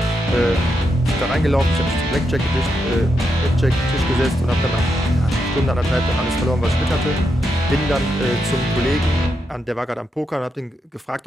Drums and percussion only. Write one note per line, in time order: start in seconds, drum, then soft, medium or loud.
0.02 open hi-hat medium
0.28 kick loud
0.28 open hi-hat medium
0.55 kick loud
0.55 open hi-hat medium
0.69 snare soft
0.81 kick loud
0.81 open hi-hat medium
1.08 snare loud
1.08 open hi-hat medium
1.34 kick loud
1.34 open hi-hat medium
1.61 kick loud
1.61 open hi-hat medium
1.87 kick loud
1.87 open hi-hat medium
2.13 snare loud
2.13 open hi-hat loud
2.40 kick loud
2.40 open hi-hat medium
2.66 kick loud
2.66 open hi-hat medium
2.93 kick loud
2.93 open hi-hat medium
3.20 snare loud
3.20 open hi-hat loud
3.45 kick loud
3.45 open hi-hat medium
3.72 kick loud
3.72 open hi-hat loud
3.98 kick loud
3.98 open hi-hat medium
4.24 snare loud
4.24 open hi-hat medium
4.52 kick loud
4.52 open hi-hat medium
4.78 kick loud
4.78 crash loud
5.05 kick medium
5.05 open hi-hat medium
5.31 snare loud
5.31 open hi-hat medium
5.58 kick medium
5.58 open hi-hat medium
5.84 kick loud
5.84 open hi-hat medium
6.11 kick loud
6.11 open hi-hat medium
6.38 snare loud
6.38 open hi-hat medium
6.65 kick loud
6.65 open hi-hat medium
6.90 kick loud
6.90 open hi-hat medium
7.04 snare soft
7.16 kick loud
7.16 open hi-hat medium
7.43 snare loud
7.43 open hi-hat loud
7.70 kick loud
7.70 open hi-hat medium
7.95 snare medium
7.95 open hi-hat loud
8.22 open hi-hat medium
8.22 high tom medium
8.50 open hi-hat medium
8.50 mid tom medium
8.62 mid tom medium
8.76 floor tom loud
8.76 open hi-hat medium
8.89 floor tom medium
9.02 kick loud
9.02 floor tom medium
9.02 open hi-hat medium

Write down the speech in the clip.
ähm, sind da reingelaufen. Ich habe mich zum Blackjack-Tisch äh, Blackjack gesetzt und habe dann nach, keine Ahnung, eine Stunde, anderthalb dann alles verloren, was ich mit hatte. Bin dann äh, zum Kollegen, an, der war gerade am Poker und habe den gefragt,